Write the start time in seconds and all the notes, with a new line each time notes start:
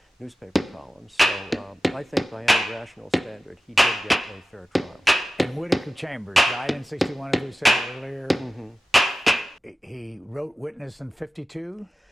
0.56 kick
1.20 clap
1.52 kick
1.85 kick
2.17 kick
2.49 clap
3.14 kick
3.78 clap
4.11 kick, clap
4.75 kick
5.08 clap
5.40 kick
5.72 kick
6.37 clap
6.69 kick
7.01 kick
7.33 kick
7.66 clap
8.30 kick
8.95 clap
9.27 kick, clap